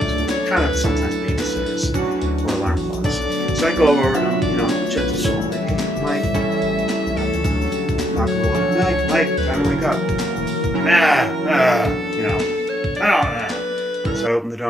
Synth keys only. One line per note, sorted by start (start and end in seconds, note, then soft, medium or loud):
0.00 0.84 F#3 medium
0.00 0.63 A3 medium
0.00 0.84 C#4 medium
0.00 0.84 D4 medium
0.00 3.05 A4 medium
0.84 1.73 F#3 medium
0.84 1.74 C#4 medium
0.84 1.74 D4 medium
0.84 1.74 E4 medium
1.94 2.84 F#3 medium
1.94 2.84 C#4 medium
1.94 2.84 D4 medium
1.94 2.84 F#4 medium
3.04 3.94 F#3 medium
3.04 3.94 B3 medium
3.04 3.94 D4 medium
3.04 3.94 A4 medium
4.14 5.04 F#3 medium
4.14 5.04 B3 medium
4.14 5.04 D4 medium
4.14 4.23 F4 medium
4.22 5.08 F#4 medium
5.24 6.14 G3 medium
5.24 6.14 C#4 medium
5.24 6.14 E4 medium
5.24 6.15 A4 medium
6.34 7.24 G3 loud
6.34 7.24 C#4 medium
6.34 7.24 E4 medium
6.34 7.25 A4 loud
7.44 8.34 F#3 medium
7.44 8.34 C#4 medium
7.44 8.35 D4 medium
7.44 8.35 A4 medium
8.54 8.62 F3 medium
8.54 9.44 C#4 medium
8.54 9.44 D4 medium
8.54 9.45 A4 medium
8.61 9.47 F#3 medium
9.64 10.54 F#3 medium
9.64 10.54 C#4 medium
9.64 10.54 E4 medium
9.64 10.55 A#4 medium
10.74 11.64 F#3 medium
10.74 11.64 C#4 medium
10.74 11.65 E4 medium
10.74 11.65 A#4 loud
11.84 14.01 F#3 medium
11.84 14.01 B3 soft
11.84 14.02 D4 medium
11.84 14.02 A4 medium
14.04 14.27 G3 medium
14.04 14.27 C#4 soft
14.04 14.27 E4 soft
14.04 14.27 A4 medium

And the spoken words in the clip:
So we're kind of sometimes babysitters or alarm clocks. So I go over and I'm, you know, I'm a gentle soul. I'm like, hey, Mike, nothing. Knock a little. Mike, Mike, time to wake up. Nah, ah, you know, I don't know. So I opened the door.